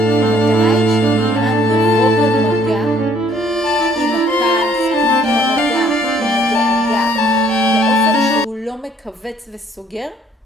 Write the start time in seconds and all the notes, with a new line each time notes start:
Already playing: A2 A4 F5
0.06 D4
0.22 C4
0.39 D4
0.54 E4
0.71 F4
0.87 E4
1.03 D4
1.20 C4
1.35 A2 C#4 A4 A5
1.52 D4
1.68 E4
1.84 F4
2.00 E4
2.17 D4
2.33 C#4
2.49 F4
2.66 E4
2.82 D4
2.99 C#4
3.16 E4
3.32 F4 D5
3.64 A5
3.80 E4
3.96 D4 A#5
4.13 E4
4.28 F4 C5 C6
4.61 A#5
4.77 E4
4.93 D4 A5
5.09 C4
5.25 A#3 D5 G5
5.41 C4
5.57 D4 F5
5.73 E4
5.88 D4 F5
6.04 C4
6.21 A#3 G5
6.55 A5
6.87 A#5
7.17 A3 C#5 A5
7.51 G5
7.82 A5
8.14 C#4 C#5 A#5
8.30 D4